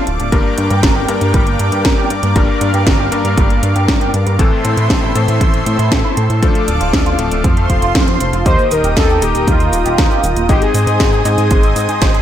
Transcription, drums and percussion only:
0.07 closed hi-hat
0.20 closed hi-hat
0.32 kick, closed hi-hat
0.58 closed hi-hat
0.70 closed hi-hat
0.83 kick, snare, closed hi-hat
1.08 closed hi-hat
1.21 closed hi-hat
1.34 kick, closed hi-hat
1.47 closed hi-hat
1.59 closed hi-hat
1.72 closed hi-hat
1.85 kick, snare, closed hi-hat
2.10 closed hi-hat
2.23 closed hi-hat
2.36 kick, closed hi-hat
2.61 closed hi-hat
2.74 closed hi-hat
2.87 kick, snare, closed hi-hat
3.12 closed hi-hat
3.25 closed hi-hat
3.37 kick, closed hi-hat
3.50 closed hi-hat
3.63 closed hi-hat
3.76 closed hi-hat
3.88 kick, snare, closed hi-hat
4.01 closed hi-hat
4.14 closed hi-hat
4.27 closed hi-hat
4.39 kick, closed hi-hat
4.65 closed hi-hat
4.77 closed hi-hat
4.90 kick, snare, closed hi-hat
5.15 closed hi-hat
5.28 closed hi-hat
5.41 kick, closed hi-hat
5.54 closed hi-hat
5.66 closed hi-hat
5.79 closed hi-hat
5.92 kick, snare, closed hi-hat
6.17 closed hi-hat
6.30 closed hi-hat
6.43 kick, closed hi-hat
6.55 closed hi-hat
6.68 closed hi-hat
6.81 closed hi-hat
6.93 kick, snare, closed hi-hat
7.06 closed hi-hat
7.19 closed hi-hat
7.31 closed hi-hat
7.44 kick, closed hi-hat
7.57 closed hi-hat
7.70 kick, closed hi-hat
7.82 closed hi-hat
7.95 kick, snare, closed hi-hat
8.08 closed hi-hat
8.20 closed hi-hat
8.33 closed hi-hat
8.46 kick, closed hi-hat, cabasa
8.59 cabasa
8.71 closed hi-hat, cabasa
8.84 closed hi-hat, cabasa
8.97 kick, snare, closed hi-hat, cabasa
9.09 cabasa
9.22 closed hi-hat, cabasa
9.35 closed hi-hat, cabasa
9.48 kick, closed hi-hat, cabasa
9.60 closed hi-hat, cabasa
9.73 closed hi-hat, cabasa
9.86 closed hi-hat, cabasa
9.98 kick, snare, closed hi-hat, cabasa
10.11 cabasa
10.24 closed hi-hat, cabasa
10.37 closed hi-hat, cabasa
10.49 kick, closed hi-hat, cabasa
10.62 closed hi-hat, cabasa
10.74 closed hi-hat, cabasa
10.87 closed hi-hat, cabasa
11.00 kick, snare, closed hi-hat, cabasa
11.13 cabasa
11.25 closed hi-hat, cabasa
11.38 closed hi-hat, cabasa
11.51 kick, closed hi-hat, cabasa
11.63 closed hi-hat, cabasa
11.76 closed hi-hat, cabasa
11.89 closed hi-hat, cabasa
12.02 kick, snare, closed hi-hat, cabasa
12.14 closed hi-hat, cabasa

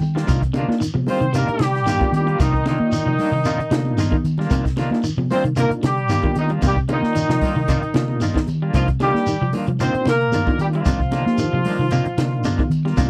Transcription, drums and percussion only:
0.01 high tom, shekere
0.15 snare, low conga
0.27 kick, closed hi-hat, low conga, shekere
0.42 kick, closed hi-hat
0.54 closed hi-hat, high conga, shekere
0.71 snare
0.81 closed hi-hat, shekere
0.95 high conga
1.07 open hi-hat, low conga, shekere
1.22 closed hi-hat
1.34 closed hi-hat, shekere
1.48 closed hi-hat
1.59 snare, closed hi-hat, high conga, shekere
1.75 snare, closed hi-hat
1.86 snare, closed hi-hat, high conga, shekere
2.01 kick, high conga
2.14 closed hi-hat, high conga, shekere
2.27 closed hi-hat, high conga
2.40 kick, closed hi-hat, low conga, shekere
2.54 kick
2.66 snare, closed hi-hat, high conga, shekere
2.92 closed hi-hat, shekere
3.18 open hi-hat, low conga, shekere
3.45 closed hi-hat, shekere
3.60 closed hi-hat
3.71 snare, closed hi-hat, high conga, shekere
3.85 high conga
3.98 snare, closed hi-hat, high conga, shekere
4.11 kick, high conga
4.25 closed hi-hat, shekere
4.38 snare, high conga
4.50 kick, closed hi-hat, low conga, shekere
4.65 kick, snare, closed hi-hat
4.77 snare, closed hi-hat, high conga, shekere
4.93 snare
5.04 closed hi-hat, shekere
5.18 high conga
5.30 open hi-hat, low conga, shekere
5.45 closed hi-hat
5.56 closed hi-hat, shekere
5.71 closed hi-hat
5.83 snare, closed hi-hat, high conga, shekere
5.97 closed hi-hat
6.09 snare, closed hi-hat, high conga, shekere
6.23 kick, high conga
6.35 closed hi-hat, high conga, shekere
6.49 closed hi-hat, high conga
6.62 kick, closed hi-hat, low conga, shekere
6.76 kick
6.89 closed hi-hat, high conga, shekere
7.04 snare
7.15 closed hi-hat, shekere
7.30 snare
7.41 kick, open hi-hat, low conga, shekere
7.56 low conga
7.68 kick, closed hi-hat, shekere
7.83 closed hi-hat
7.94 snare, closed hi-hat, high conga, shekere
8.08 high conga
8.20 snare, closed hi-hat, high conga, shekere
8.35 kick, snare, high conga
8.47 closed hi-hat, high conga, shekere
8.73 kick, closed hi-hat, low conga, shekere
8.88 kick, closed hi-hat
9.00 snare, closed hi-hat, high conga, shekere
9.15 snare
9.27 closed hi-hat, shekere
9.53 open hi-hat, low conga, shekere
9.67 closed hi-hat, low conga
9.80 closed hi-hat, shekere
9.94 closed hi-hat
10.05 snare, closed hi-hat, high conga, shekere
10.21 closed hi-hat
10.32 closed hi-hat, high conga, shekere
10.47 kick, high conga
10.59 closed hi-hat, shekere
10.73 closed hi-hat
10.85 kick, closed hi-hat, low conga, shekere
11.00 kick
11.12 snare, closed hi-hat, high conga, shekere
11.27 snare
11.38 closed hi-hat, shekere
11.64 open hi-hat, low conga, shekere
11.91 closed hi-hat, shekere
12.05 closed hi-hat
12.18 snare, closed hi-hat, high conga, shekere
12.44 closed hi-hat, high conga, shekere
12.59 kick, high conga
12.71 closed hi-hat, shekere
12.86 snare, high conga
12.97 kick, closed hi-hat, low conga, shekere

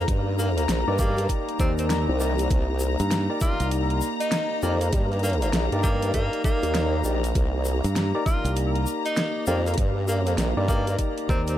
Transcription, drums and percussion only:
0.08 kick, closed hi-hat, shaker
0.39 cross-stick, shaker
0.58 closed hi-hat, shaker
0.69 snare, closed hi-hat, shaker
0.99 kick, shaker
1.17 closed hi-hat, shaker
1.29 kick, closed hi-hat, shaker
1.49 closed hi-hat
1.60 kick, shaker
1.78 closed hi-hat, shaker
1.90 snare, closed hi-hat, shaker
2.20 shaker
2.39 closed hi-hat, shaker
2.50 kick, closed hi-hat, shaker
2.79 cross-stick, shaker
2.99 closed hi-hat, shaker
3.11 snare, closed hi-hat, shaker
3.41 kick, shaker
3.60 closed hi-hat, shaker
3.71 closed hi-hat, shaker
3.90 closed hi-hat
4.01 shaker
4.20 closed hi-hat, shaker
4.32 snare, closed hi-hat, shaker
4.62 shaker
4.81 cross-stick, closed hi-hat, shaker
4.93 kick, closed hi-hat, shaker
5.12 closed hi-hat
5.19 cross-stick, closed hi-hat
5.23 closed hi-hat, shaker
5.30 closed hi-hat
5.33 closed hi-hat
5.42 closed hi-hat, shaker
5.53 snare, closed hi-hat, shaker
5.72 closed hi-hat
5.84 kick, shaker
6.02 closed hi-hat, shaker
6.14 kick, closed hi-hat, shaker
6.33 closed hi-hat
6.44 kick, shaker
6.63 closed hi-hat, shaker
6.75 snare, closed hi-hat, shaker
7.04 shaker
7.24 closed hi-hat, shaker
7.35 kick, closed hi-hat, shaker
7.65 cross-stick, shaker
7.84 closed hi-hat, shaker
7.95 snare, closed hi-hat, shaker
8.26 kick, shaker
8.45 closed hi-hat, shaker
8.56 closed hi-hat, shaker
8.75 closed hi-hat
8.86 shaker
9.05 closed hi-hat, shaker
9.16 snare, closed hi-hat, shaker
9.46 shaker
9.66 cross-stick, closed hi-hat, shaker
9.74 kick, closed hi-hat
9.78 closed hi-hat, shaker
10.08 cross-stick, shaker
10.26 closed hi-hat, shaker
10.38 snare, closed hi-hat, shaker
10.68 kick, shaker
10.87 closed hi-hat, shaker
10.99 kick, closed hi-hat, shaker
11.18 closed hi-hat
11.29 kick, shaker
11.48 closed hi-hat, shaker

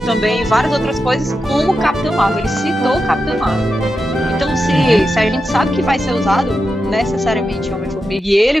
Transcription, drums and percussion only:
0.10 snare
0.27 snare
0.43 concert bass drum, snare
0.94 concert bass drum, snare
1.44 concert bass drum, snare, crash
1.60 snare
1.77 snare
1.94 concert bass drum, snare
2.11 snare
2.27 snare
2.44 concert bass drum, snare
2.78 snare
2.94 concert bass drum, snare
3.46 concert bass drum, snare
3.63 snare
3.80 snare
3.97 concert bass drum, snare
4.14 snare
4.31 snare
4.48 concert bass drum, snare
4.82 snare
4.98 concert bass drum, snare
5.49 concert bass drum, snare, crash
5.66 snare
5.82 snare
5.99 concert bass drum, snare
6.16 snare
6.33 snare
6.50 concert bass drum, snare
6.83 snare
7.01 concert bass drum, snare
7.51 concert bass drum, snare
7.67 snare
7.84 snare
8.01 concert bass drum, snare

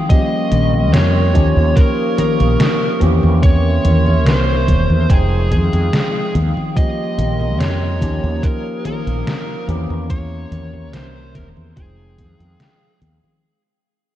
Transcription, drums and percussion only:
0.10 kick, closed hi-hat, high conga
0.52 closed hi-hat, high conga
0.74 high conga
0.94 snare, closed hi-hat, high conga
1.35 kick, closed hi-hat, high conga
1.57 high conga
1.77 kick, closed hi-hat, high conga
2.18 closed hi-hat, high conga
2.40 closed hi-hat, high conga
2.60 snare, closed hi-hat, high conga
3.01 closed hi-hat, high conga
3.23 high conga
3.43 kick, closed hi-hat, high conga
3.85 closed hi-hat, high conga
4.07 high conga
4.27 snare, closed hi-hat, high conga
4.68 kick, closed hi-hat, high conga
4.90 high conga
5.10 kick, closed hi-hat
5.52 kick, closed hi-hat, high conga
5.73 closed hi-hat, high conga
5.93 snare, closed hi-hat, high conga
6.35 closed hi-hat, high conga
6.57 high conga
6.77 kick, closed hi-hat, high conga
7.19 closed hi-hat, high conga
7.41 high conga
7.61 snare, closed hi-hat, high conga
8.02 kick, closed hi-hat, high conga
8.24 high conga
8.43 kick, closed hi-hat, high conga
8.85 closed hi-hat, high conga
9.07 closed hi-hat, high conga
9.27 snare, closed hi-hat, high conga
9.69 closed hi-hat, high conga
9.91 high conga
10.10 kick, closed hi-hat, high conga
10.52 closed hi-hat, high conga
10.74 high conga
10.93 snare, closed hi-hat, high conga
11.35 kick, snare, closed hi-hat, high conga
11.57 high conga
11.77 kick, closed hi-hat, high conga
12.18 kick, closed hi-hat, high conga
12.40 closed hi-hat, high conga
12.60 snare, closed hi-hat, high conga
13.02 closed hi-hat, high conga
13.24 high conga

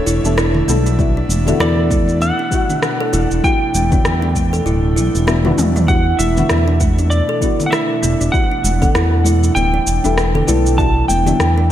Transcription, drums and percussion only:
0.07 shaker
0.25 high bongo, shaker
0.38 cross-stick, shaker
0.55 low conga
0.68 high conga, shaker
0.86 shaker
0.99 kick, shaker
1.29 high conga, shaker
1.47 low conga, shaker
1.60 cross-stick, shaker
1.91 kick, high conga, shaker
2.08 high bongo, shaker
2.22 shaker
2.52 kick, shaker
2.70 high bongo, low conga, shaker
2.83 cross-stick, shaker
3.13 shaker
3.31 shaker
3.44 kick, shaker
3.75 high conga, shaker
3.92 kick, low conga, shaker
4.05 cross-stick, shaker
4.23 high bongo
4.36 kick, high conga, shaker
4.54 high bongo, shaker
4.67 shaker
4.97 shaker
5.15 high bongo, shaker
5.28 cross-stick, shaker
5.45 high tom, low conga
5.58 mid tom, high conga, shaker
5.76 mid tom, shaker
5.89 kick, shaker
6.20 high conga, shaker
6.37 low conga, shaker
6.49 cross-stick, shaker
6.80 kick, high conga, shaker
6.98 high bongo, shaker
7.11 shaker
7.42 kick, shaker
7.60 high bongo, low conga, shaker
7.73 cross-stick, shaker
8.03 shaker
8.21 shaker
8.34 kick, shaker
8.64 high conga, shaker
8.82 kick, low conga, shaker
8.95 cross-stick, shaker
9.25 high conga, shaker
9.43 high bongo, shaker
9.56 shaker
9.87 shaker
10.05 high bongo, shaker
10.18 cross-stick, shaker
10.35 low conga
10.47 high conga, shaker
10.66 shaker
10.78 kick, shaker
11.08 high conga, shaker
11.26 low conga, shaker
11.40 cross-stick, shaker

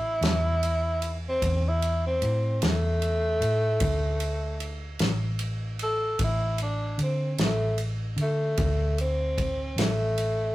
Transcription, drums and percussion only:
0.22 snare, ride
0.63 ride
1.02 ride
1.42 kick, ride
1.82 ride
2.22 ride
2.62 snare, ride
3.02 ride
3.42 ride
3.80 kick, ride
4.20 ride
4.60 ride
4.99 snare, ride
5.39 ride
5.79 ride
6.19 kick, ride
6.58 ride
6.99 ride
7.38 snare, ride
7.78 ride
8.18 ride
8.57 kick, ride
8.98 ride
9.38 kick, ride
9.78 snare, ride
10.18 ride

